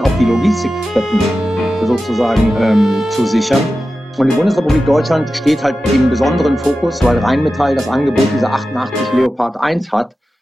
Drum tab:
HH |x-xx-xx-xx-x|x-xx-xx-xx-x|
SD |---o-----o--|---o-----o-o|
BD |o-----o-----|o-----o-----|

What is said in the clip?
auch die Logistikketten sozusagen ähm, zu sichern. Und die Bundesrepublik Deutschland steht halt im besonderen Fokus, weil Rheinmetall das Angebot dieser 88 Leopard 1 hat,